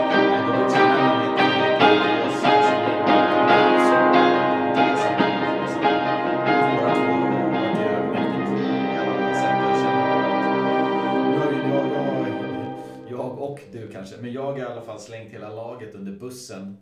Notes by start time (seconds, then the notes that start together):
Already playing: C2 D#3 G3 C4 G4 D#5 A#6
0.11 C2 C3 D#4 G4 G5, taiko
0.53 C2 C3 C4 D#4 C5, taiko low
0.73 C3 D#4 G4 G5, taiko
0.94 C2 C3 D#4 D#5
1.36 C2 C3 D#4 G4 G5
1.58 C3 D#4 D#5, taiko low
1.79 C2 C3 D#3 G#3 C4 D#4 F4 G#4 D#5 F5, taiko
1.83 F5
1.96 C3 F4
2.00 C3 D#4 D#5, taiko low
2.11 C3
2.18 C3
2.23 C2 D#4 C5, taiko low
2.34 C3
2.41 C3 F5, taiko
2.45 D#4 G#4
2.49 C3
2.55 C3
2.64 C2 C3 D#4 F4 D#5
2.78 C3
2.85 C3 D#4 C5, taiko low
2.94 C3
3.01 C3
3.06 C2 C3 D#4 G#4 F5, taiko
3.28 C3 D#4 F4 D#5
3.33 C3
3.40 C3
3.47 C2 C3 D#4 G#4 F5, taiko
3.55 C3
3.62 C3
3.69 C3
3.76 C3
3.83 C3
3.91 C2 C3 D#4 C5 G5 G6, taiko low
3.98 C3
4.06 C3
4.12 C3 D#4 G#4 F5, taiko
4.20 C3
4.27 C3
4.33 C2 C3 D#4 F4 D#5
4.43 C3
4.50 C3
4.58 C3
4.67 C3
4.74 C2 C3 D#4 G#4 F5
4.90 C3
4.96 C3 D#4 F4 D#5, taiko low
5.04 C3
5.12 C3
5.17 C2 C3 D#3 G#3 C4 D#4 F4 G#4 D#5 F5, taiko
5.26 C3
5.33 C3
5.38 C3 D#4 F4 D#5, taiko low
5.48 C3
5.56 C3
5.61 C2 C3 D#4 C5, taiko low
5.70 C3
5.78 C3 D#4
5.82 C3 G#4 F5, taiko
5.87 C3
5.93 C3
6.02 C2 C3 D#4 F4 D#5
6.09 C3
6.17 C3
6.24 C3 D#4 C5, taiko low
6.33 C3
6.40 C3
6.45 C2 C3 D#4 G#4 F5, taiko
6.56 C3
6.64 C3 D#4 F4
6.69 C3 D#5
6.77 C3
6.85 C2 C3 D#4 G#4 F5, taiko
6.92 C3
6.99 C3
7.06 C3
7.14 C3
7.21 C3
7.28 C2 C3 D#4 C5, taiko low
7.36 C3
7.44 C3
7.51 C3 D#4 G#4 F5, taiko
7.58 C3
7.66 C3
7.72 C2 C3 D#4 F4 D#5, taiko high
7.81 C3
7.88 C3
7.94 C3, taiko high
8.04 C3
8.10 C3 D#4
8.15 C2 C3 G#4 F5, taiko high
8.19 C3
8.26 C3
8.34 C3 D#4 D#5, taiko low
8.39 C3 F4
8.48 C3
8.56 C2 C3 D#3 G3 C4 D#4 G4 D#5 G5, concert bass drum, crash
8.64 C3
8.72 C3
8.80 C3
8.88 C3
8.96 C3
9.05 C3
9.12 C3
9.19 C3
9.27 C3
9.34 C3
9.41 C3
9.48 C3
9.55 C3
9.63 C3
9.70 C3
9.77 C3
9.85 C3
9.93 C3
10.00 C3
10.08 C3
10.15 C3
10.22 C3
10.30 C3
10.37 C3
10.45 C3
10.54 C3
10.61 C3
10.69 C3
10.77 C3
10.84 C3
10.92 C3
11.00 C3
11.07 C3
11.14 C3
11.22 C3
11.30 C3
11.38 C3
11.45 C3
11.53 C3
11.60 C3
11.67 C3
11.74 C3
11.82 C3
11.90 C3
11.98 C3
12.05 C3
12.13 C3
12.21 C3
12.29 C3
12.36 C3